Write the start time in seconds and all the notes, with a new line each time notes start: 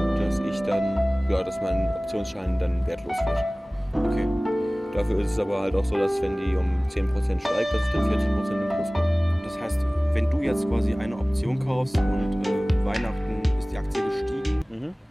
Already playing: A1 G3 B3 C4 E4 D5
0.71 E5
0.95 C2 E5
1.70 A1
2.20 B1
2.45 B1
2.95 A1
3.09 F#5
3.18 A1 E5
3.27 D5
3.36 E5
3.70 F#1
3.94 G1 A3 B3 D4 E4
4.04 F4
4.45 A4
4.96 A1
5.70 B1
5.95 G4
6.21 C2
6.46 C2
6.95 B1
7.45 D5
7.71 B1
7.94 C2 G3 A3 D4 E4
8.70 E5
8.95 E2 D5
9.70 C2
9.95 D2
10.45 C2 G3 A3 D4 G4
10.70 C2
10.95 C2
11.20 C2
11.45 C3
11.94 E1 G3 B3 D4 F#5, kick, closed hi-hat
12.44 A4, closed hi-hat
12.70 kick
12.94 F#1, finger snap, closed hi-hat
13.45 kick, closed hi-hat
13.71 G1
13.95 G4, closed hi-hat
14.21 B1
14.45 B1, closed hi-hat